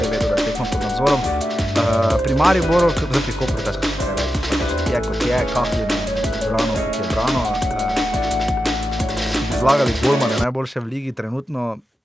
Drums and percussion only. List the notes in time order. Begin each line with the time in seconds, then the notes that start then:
0.04 cross-stick, closed hi-hat
0.12 snare
0.20 kick, snare, closed hi-hat
0.29 cross-stick
0.37 snare, closed hi-hat
0.46 snare
0.55 closed hi-hat
0.63 snare
0.72 kick, closed hi-hat
0.81 cross-stick, snare, closed hi-hat
0.89 closed hi-hat
0.98 cross-stick
1.07 snare, closed hi-hat
1.15 snare
1.24 kick, closed hi-hat, open hi-hat
1.41 closed hi-hat
1.49 snare
1.59 kick, snare, closed hi-hat
1.67 snare
1.76 snare, closed hi-hat
1.84 kick, snare
1.93 closed hi-hat
2.01 snare
2.10 kick, closed hi-hat
2.19 cross-stick, closed hi-hat
2.27 closed hi-hat
2.36 cross-stick, snare
2.44 snare, closed hi-hat
2.53 snare
2.62 kick, closed hi-hat
2.71 snare
2.79 cross-stick, closed hi-hat
2.88 snare
2.97 kick, snare, closed hi-hat
3.05 cross-stick
3.13 snare, closed hi-hat
3.22 snare
3.31 closed hi-hat
3.40 snare
3.48 kick, closed hi-hat
3.57 cross-stick, snare, closed hi-hat
3.65 closed hi-hat
3.74 cross-stick
3.82 snare, closed hi-hat
3.91 snare
4.00 kick, closed hi-hat, open hi-hat
4.17 snare, closed hi-hat
4.26 snare
4.34 kick, snare, closed hi-hat
4.43 snare, closed hi-hat
4.51 snare, closed hi-hat
4.60 kick, closed hi-hat
4.69 closed hi-hat
4.77 snare, closed hi-hat
4.86 kick, closed hi-hat
4.95 cross-stick, closed hi-hat
5.03 closed hi-hat
5.12 cross-stick, snare
5.20 snare, closed hi-hat
5.29 snare
5.38 kick, closed hi-hat
5.47 snare
5.55 cross-stick, closed hi-hat
5.63 snare
5.72 kick, snare, closed hi-hat
5.81 cross-stick
5.90 snare, closed hi-hat
5.97 snare
6.07 closed hi-hat
6.15 snare
6.24 kick, closed hi-hat
6.32 cross-stick, snare, closed hi-hat
6.41 closed hi-hat
6.50 cross-stick
6.59 snare, closed hi-hat
6.67 snare
6.75 kick, closed hi-hat, open hi-hat
6.93 closed hi-hat
7.02 snare
7.10 kick, snare, closed hi-hat
7.19 snare
7.27 snare, closed hi-hat
7.36 kick, snare
7.45 closed hi-hat
7.53 snare
7.62 kick, closed hi-hat
7.71 cross-stick, closed hi-hat
7.79 closed hi-hat
7.88 cross-stick, snare
7.97 snare, closed hi-hat
8.05 snare
8.14 kick, closed hi-hat
8.22 snare
8.31 cross-stick, closed hi-hat
8.40 snare
8.48 kick, closed hi-hat
8.57 cross-stick
8.66 snare, closed hi-hat
8.74 snare
8.83 closed hi-hat
8.91 snare
8.99 kick, closed hi-hat
9.09 cross-stick, snare, closed hi-hat
9.17 snare, closed hi-hat
9.21 snare, closed hi-hat
9.26 cross-stick, snare, closed hi-hat
9.30 snare, closed hi-hat
9.34 snare, closed hi-hat
9.43 snare
9.51 kick, closed hi-hat, open hi-hat
9.60 closed hi-hat
9.69 snare, closed hi-hat
9.78 snare, closed hi-hat
9.86 kick, snare, closed hi-hat
9.94 snare, closed hi-hat
10.03 snare, closed hi-hat
10.12 snare, closed hi-hat
10.20 snare, closed hi-hat
10.29 snare, closed hi-hat
10.34 snare, closed hi-hat
10.38 kick, closed hi-hat, crash